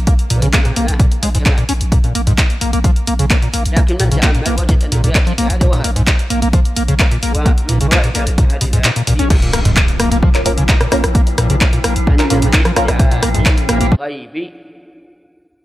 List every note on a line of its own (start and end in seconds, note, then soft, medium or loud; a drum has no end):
0.07 0.14 A#3 medium
0.07 kick loud
0.07 closed hi-hat medium
0.19 closed hi-hat medium
0.30 0.42 A#1 loud
0.30 0.40 A#2 loud
0.30 open hi-hat loud
0.42 0.53 A#1 medium
0.42 0.48 C#3 medium
0.42 closed hi-hat medium
0.53 0.60 A#3 medium
0.53 kick loud
0.53 clap loud
0.53 closed hi-hat medium
0.65 0.71 A#2 loud
0.65 closed hi-hat medium
0.76 0.88 A#1 loud
0.76 0.86 A#3 medium
0.76 open hi-hat loud
0.88 0.99 A#1 medium
0.88 closed hi-hat soft
1.00 1.06 A#2 loud
1.00 kick loud
1.00 closed hi-hat medium
1.12 closed hi-hat medium
1.23 1.34 A#1 loud
1.23 1.29 G#3 medium
1.23 open hi-hat loud
1.34 1.45 A#1 medium
1.34 1.38 G#2 medium
1.34 closed hi-hat medium
1.46 1.50 A#2 loud
1.46 kick loud
1.46 clap loud
1.46 closed hi-hat medium
1.58 1.64 A#2 loud
1.58 closed hi-hat medium
1.69 1.80 A#1 loud
1.69 1.73 C#4 loud
1.69 open hi-hat loud
1.81 1.92 A#1 medium
1.81 closed hi-hat medium
1.92 1.98 A#2 loud
1.92 kick loud
1.92 closed hi-hat medium
2.04 2.13 A#2 medium
2.04 closed hi-hat medium
2.15 2.26 A#1 medium
2.15 2.21 A#3 medium
2.15 open hi-hat loud
2.27 2.38 A#1 medium
2.27 2.33 G#2 loud
2.27 closed hi-hat soft
2.38 kick loud
2.38 clap loud
2.38 closed hi-hat medium
2.50 closed hi-hat soft
2.61 2.72 A#1 loud
2.61 2.71 A#3 medium
2.61 open hi-hat loud
2.73 2.84 A#1 medium
2.73 2.79 A#3 medium
2.73 closed hi-hat soft
2.84 2.91 F3 loud
2.84 kick loud
2.84 closed hi-hat medium
2.96 closed hi-hat medium
3.07 3.19 A#1 loud
3.07 3.14 A#3 medium
3.07 open hi-hat loud
3.19 3.30 A#1 medium
3.19 3.25 C#3 medium
3.19 closed hi-hat medium
3.30 3.37 A#3 medium
3.30 kick loud
3.30 clap loud
3.30 closed hi-hat medium
3.42 3.48 A#2 medium
3.42 closed hi-hat medium
3.53 3.65 A#1 loud
3.53 3.63 A#3 medium
3.53 open hi-hat loud
3.65 3.76 A#1 medium
3.65 closed hi-hat soft
3.76 3.83 A#3 medium
3.76 kick loud
3.76 closed hi-hat medium
3.88 closed hi-hat soft
4.00 4.11 A#1 loud
4.00 4.09 A#2 loud
4.00 open hi-hat loud
4.11 4.22 A#1 medium
4.11 4.18 C#3 medium
4.11 closed hi-hat medium
4.23 4.29 A#3 medium
4.23 kick loud
4.23 clap loud
4.23 closed hi-hat medium
4.35 4.41 A#2 loud
4.35 closed hi-hat soft
4.46 4.57 A#1 loud
4.46 4.56 A#3 medium
4.46 open hi-hat loud
4.58 4.69 A#1 medium
4.58 closed hi-hat medium
4.69 4.75 A#2 loud
4.69 kick loud
4.69 closed hi-hat medium
4.81 closed hi-hat medium
4.92 5.03 A#1 loud
4.92 5.02 A#2 loud
4.92 open hi-hat loud
5.04 5.15 A#1 medium
5.04 5.10 A#2 medium
5.04 closed hi-hat medium
5.15 kick loud
5.15 clap loud
5.15 closed hi-hat medium
5.27 5.33 F3 loud
5.27 closed hi-hat soft
5.38 5.49 A#1 loud
5.38 5.48 A#3 medium
5.38 open hi-hat loud
5.50 5.61 A#1 medium
5.50 closed hi-hat soft
5.61 5.68 A#2 loud
5.61 kick loud
5.61 closed hi-hat medium
5.73 5.82 A#2 medium
5.73 closed hi-hat soft
5.84 5.95 A#1 loud
5.84 5.91 A#3 medium
5.84 open hi-hat medium
5.96 6.07 A#1 medium
5.96 6.02 G#2 loud
5.96 closed hi-hat soft
6.07 kick loud
6.07 clap loud
6.07 closed hi-hat loud
6.19 closed hi-hat medium
6.30 6.42 A#1 loud
6.30 6.40 A#3 medium
6.30 open hi-hat loud
6.42 6.53 A#1 medium
6.42 6.48 A#3 medium
6.42 closed hi-hat soft
6.53 6.60 F3 loud
6.53 kick loud
6.53 closed hi-hat medium
6.65 closed hi-hat medium
6.76 6.88 A#1 loud
6.76 6.83 A#3 medium
6.76 open hi-hat loud
6.88 6.99 A#1 medium
6.88 6.94 C#3 medium
6.88 closed hi-hat medium
6.99 7.06 A#3 medium
6.99 kick loud
6.99 clap loud
6.99 closed hi-hat medium
7.11 7.18 A#2 medium
7.11 closed hi-hat medium
7.23 7.34 A#1 loud
7.23 7.32 A#3 medium
7.23 open hi-hat loud
7.35 7.46 A#1 medium
7.35 closed hi-hat medium
7.46 7.52 A#3 medium
7.46 kick loud
7.46 closed hi-hat medium
7.58 closed hi-hat medium
7.69 7.80 A#1 loud
7.69 7.79 A#2 loud
7.69 open hi-hat medium
7.81 7.92 A#1 medium
7.81 7.87 C#3 medium
7.81 closed hi-hat medium
7.92 7.99 A#3 medium
7.92 kick loud
7.92 clap loud
7.92 closed hi-hat loud
8.04 8.10 A#2 loud
8.04 closed hi-hat medium
8.15 8.26 A#1 loud
8.15 8.25 A#3 medium
8.15 open hi-hat loud
8.27 8.38 A#1 medium
8.27 closed hi-hat medium
8.38 8.45 A#2 loud
8.38 kick loud
8.38 closed hi-hat loud
8.50 closed hi-hat medium
8.61 8.72 A#1 loud
8.61 8.65 B2 medium
8.61 open hi-hat loud
8.73 8.84 A#1 medium
8.73 8.79 G#2 medium
8.73 closed hi-hat medium
8.84 8.91 A#2 medium
8.84 clap loud
8.84 closed hi-hat medium
8.96 9.02 A#2 medium
8.96 closed hi-hat medium
9.07 9.19 A#1 loud
9.07 9.14 A#2 loud
9.07 open hi-hat loud
9.19 9.30 A#1 medium
9.19 9.28 C#4 medium
9.19 closed hi-hat medium
9.30 9.37 A#2 loud
9.30 13.97 A#2 medium
9.30 13.97 F3 medium
9.30 kick loud
9.30 closed hi-hat medium
9.30 crash loud
9.30 impact medium
9.42 9.52 A#2 medium
9.42 closed hi-hat medium
9.53 9.65 A#1 loud
9.53 9.60 A#3 medium
9.53 cross-stick medium
9.53 open hi-hat loud
9.65 9.76 A#1 medium
9.65 9.71 G#2 loud
9.65 closed hi-hat medium
9.77 kick loud
9.77 clap loud
9.77 closed hi-hat medium
9.88 closed hi-hat medium
9.99 10.11 A#1 loud
9.99 10.09 A#3 medium
9.99 cross-stick medium
9.99 open hi-hat loud
10.11 10.22 A#1 medium
10.11 10.18 A#3 medium
10.11 closed hi-hat medium
10.23 10.29 F3 loud
10.23 kick loud
10.35 10.44 C#4 loud
10.35 10.44 F4 medium
10.35 10.44 A#4 loud
10.35 clap medium
10.35 closed hi-hat medium
10.46 10.57 A#1 loud
10.46 10.52 A#3 medium
10.46 10.89 C#4 medium
10.46 10.89 F4 medium
10.46 10.89 A#4 loud
10.46 open hi-hat loud
10.57 10.69 A#1 medium
10.57 10.64 C#3 medium
10.57 closed hi-hat medium
10.69 10.75 A#3 medium
10.69 kick loud
10.69 clap loud
10.69 closed hi-hat medium
10.81 10.87 A#2 medium
10.81 cross-stick medium
10.81 closed hi-hat medium
10.92 11.03 A#1 loud
10.92 11.02 A#3 medium
10.92 11.00 C#4 loud
10.92 11.00 F4 medium
10.92 11.00 A#4 loud
10.92 cross-stick medium
10.92 open hi-hat loud
11.04 11.15 A#1 medium
11.04 cross-stick medium
11.04 closed hi-hat medium
11.15 11.21 A#3 medium
11.15 kick loud
11.15 closed hi-hat medium
11.27 closed hi-hat medium
11.38 11.49 A#1 medium
11.38 11.48 A#2 loud
11.38 cross-stick medium
11.38 open hi-hat loud
11.50 11.61 A#1 medium
11.50 11.56 C#3 medium
11.50 closed hi-hat medium
11.61 11.68 A#3 medium
11.61 kick loud
11.61 clap loud
11.61 closed hi-hat medium
11.73 11.79 A#2 loud
11.73 closed hi-hat medium
11.84 11.95 A#1 loud
11.84 11.94 A#3 medium
11.84 cross-stick medium
11.84 open hi-hat loud
11.96 12.07 A#1 medium
11.96 closed hi-hat medium
12.07 12.14 A#2 loud
12.07 kick loud
12.19 12.29 C#4 loud
12.19 12.29 F4 medium
12.19 12.29 A#4 loud
12.19 clap medium
12.19 closed hi-hat medium
12.30 12.42 A#1 loud
12.30 12.40 A#2 loud
12.30 12.74 C#4 medium
12.30 12.74 F4 medium
12.30 12.74 A#4 loud
12.30 open hi-hat loud
12.42 12.53 A#1 medium
12.42 12.48 A#2 medium
12.42 closed hi-hat medium
12.53 kick loud
12.53 clap loud
12.53 closed hi-hat medium
12.65 12.71 F3 loud
12.65 cross-stick medium
12.65 closed hi-hat medium
12.76 12.88 A#1 loud
12.76 12.86 A#3 medium
12.76 12.85 C#4 loud
12.76 12.85 F4 medium
12.76 12.85 A#4 loud
12.76 cross-stick medium
12.76 open hi-hat loud
12.88 12.99 A#1 medium
12.88 cross-stick medium
12.88 closed hi-hat medium
12.99 13.06 A#2 loud
12.99 kick loud
12.99 closed hi-hat medium
13.11 13.21 A#2 medium
13.11 closed hi-hat medium
13.23 13.34 A#1 medium
13.23 13.29 A#3 medium
13.23 cross-stick medium
13.23 open hi-hat loud
13.34 13.45 A#1 medium
13.34 13.41 G#2 loud
13.34 closed hi-hat medium
13.46 kick loud
13.46 clap loud
13.46 closed hi-hat medium
13.58 closed hi-hat medium
13.69 13.80 A#1 loud
13.69 13.79 A#3 medium
13.69 cross-stick medium
13.69 open hi-hat loud
13.81 13.92 A#1 medium
13.81 13.87 A#3 medium
13.81 closed hi-hat medium
13.92 13.97 F3 loud
13.92 kick loud